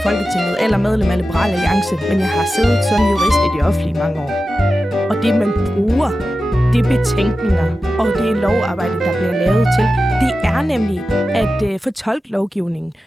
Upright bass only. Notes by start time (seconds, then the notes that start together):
Already playing: D2
0.70 C2
1.02 D2
1.34 E2
1.66 F2
2.63 G2
2.97 D2
3.28 D#2
3.61 E2
4.58 G2
5.56 F#2
5.88 D#2
6.20 C#2
6.52 B1
7.49 E2
7.82 D2
8.15 E2
8.48 F#2
9.46 B1
10.43 E2
11.09 G2
11.41 C2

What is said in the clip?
Folketinget eller medlem af Liberal Alliance, men jeg har siddet som jurist i det offentlige mange år. Og det, man bruger, det er betænkninger, og det er lovarbejde, der bliver lavet til. Det er nemlig at øh, fortolke lovgivningen.